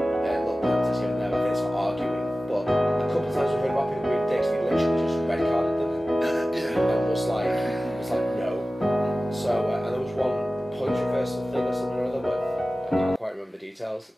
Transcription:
Already playing: C#2 C#3 B3 E4 G#4 C#5 D#5 E5 F#5
0.13 F#5
0.29 G#5
0.61 B1 B2 B3 D#4 F#4 D#5
1.31 B3 D#4 F#4 D#5
1.99 B3 D#4 F#4 D#5
2.66 G#1 G#2 B3 F#4 G#4 D#5
3.34 B3 F#4 G#4 D#5
3.69 G#5
4.03 B3 F#4 G#4 D#5 F#5
4.38 C#5
4.70 E2 E3 B3 E4 G#4 D#5
5.39 B3 E4 G#4 D#5
6.07 B3 E4 G#4 D#5
6.75 B1 B2 B3 D#4 F#4 C#5
7.43 B3 D#4 F#4 C#5
8.11 B3 D#4 F#4 C#5
8.80 G#1 G#2 B3 F#4 G#4 D#5
9.49 B3 F#4 G#4 D#5
10.17 B3 F#4 G#4 D#5
10.87 B1 B2 B3 F#4 A#4 D#5
11.55 B3 F#4 A#4 D#5
12.23 B3 F#4 A#4 D#5
12.41 E5
12.58 F#5
12.91 F#1 F#2 C#4 F#4 A#4 E5

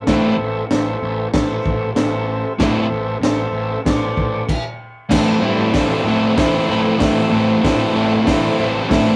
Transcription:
0.07 A1 A2 E3 A3 C4 E4 A4 C5 E5, kick, snare, crash
0.38 A1
0.71 A1 A4 C5 E5, snare, crash
1.02 A1
1.34 A1 A4 C5 E5, kick, snare, crash
1.66 A1, kick
1.95 A1 A4 C5 E5, snare, crash
2.59 A1 A2 E3 A3 C4 E4 A4 C5 E5, kick, snare, crash
2.91 A1
3.21 A1 C5, snare, crash
3.26 A4 E5
3.52 A1
3.85 A1 A4 C5 D5, kick, snare, crash
4.17 A1, kick
4.49 kick, crash
5.09 A1 A2 E3 A3 C4 E4 A4, kick, snare, crash
5.15 C5 E5
5.41 G2 A2 E3 A3 C4 E4
5.73 A1 A2 E3 A3 C4 E4 A4 C5 E5, kick, snare, open hi-hat
6.04 A1 A2 E3 A3 C4
6.09 E4
6.36 A1 A2 E3 A3 C4 E4 A4 C5, kick, snare, open hi-hat
6.41 E5
6.68 A1 A2 E3 A3 C4 E4
6.99 A1 A2 E3 A3 C4 E4 A4 C5 E5, kick, snare, open hi-hat
7.31 A1 A2 E3 A3 C4 E4
7.62 A1 A2 E3 A3 C4 E4 A4 C5 E5, kick, snare, open hi-hat
7.93 A1 A2 E3 A3 C4 E4
8.24 A1 A2 E3 A3 C4 E4 A4 C5 E5, kick, snare, open hi-hat
8.57 A1 A2 E3 A3 C4 E4
8.89 A1 A2 E3 A3 C4 E4 A4 C5 E5, kick, snare, open hi-hat

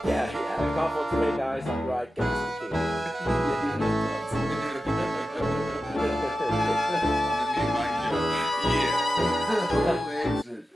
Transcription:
0.04 D2 D3 F3 A#3 D4 F4 A#4 D5
0.33 D4 F4 A#4
0.57 D2 D3 F3 A#3 D4 F4 A#4
1.11 D2 D3 F3 A#3 D4 F4 A#4
1.38 D2
1.46 C#2
1.52 D2
1.58 D#2
1.65 E2 E3 G#3 B3 E4 G#4
2.18 B1 B2 E3 G#3 B3 E4 G#4 B4 F#5
2.60 E5
2.72 E2 E3 G#3 B3 E4 G#4 B4 E5 G#5
3.14 F#5
3.25 B1 B2 E3 G#3 B3 E4 G#4 B4 E5
3.52 G1
3.60 F#1
3.67 G1 F#5
3.73 G#1
3.79 A1 A2 E3 A3 C#4 E4 A4 C#5 E5
4.21 D5
4.32 E1 E2 E3 A3 C#4 E4 A4 C#5 E5
4.74 F5
4.85 A1 A2 E3 A3 C#4 E4 A4 C#5 E5
5.29 D5
5.40 E1 E2 E3 A3 C#4 E4 A4 C#5 E5
5.68 C2
5.75 B1
5.82 C2 G5
5.89 C#2
5.95 D2 D3 F3 A3 D4 F4 A4 D5 F5 A5
6.38 D5
6.49 A1 A2 F3 A3 D4 F4 A4 D5 F5
6.92 F5
7.03 D2 D3 F3 A3 D4 F4 A4 E5
7.45 D5
7.56 A1 A2 F3 A3 D4 F4 A4 D5 F5
7.84 D2
7.91 C#2
7.97 D2 G5
8.04 D#2
8.10 E2 E3 B3 D4 E4 G#4 B4 E5 B5
8.53 D5
8.64 B1 B2 E3 B3 D4 E4 G#4 D5
8.91 D4 G#4 B4
9.17 E2 E3 B3 D4 E4 G#4
9.70 B1 B2 E3 B3 D4 E4 G#4 G#5
10.24 A1 A2 E3 A3 D4 G4 A4 A5

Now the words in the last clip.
Yeah, yeah. I can't afford to pay guys like right. Get this bikini on. yeah, you know dancing. and then me and Mike go, yeah. oh, excellent.